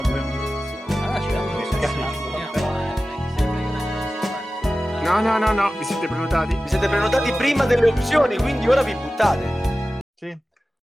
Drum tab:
HH |x-xxx-x-x-x-x-x-|x-xxx-x-x-x-x-x-|x-xxx-x-x-x-x-x-|
SD |----o-------o---|----o-------o---|----o-------o---|
BD |o-----o-o-----o-|o-----o---o---oo|o-----o-o-----o-|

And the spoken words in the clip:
ci danno dobbiamo- le opzioni. Ah, ci danno le opzioni se ci buttiamo. però. Eh, vabbè, chi se ne frega, dai, ce la possiamo fare. Eh, No, no, no, no, vi siete prenotati. Vi siete prenotati prima delle opzioni, quindi ora vi buttate. Sì.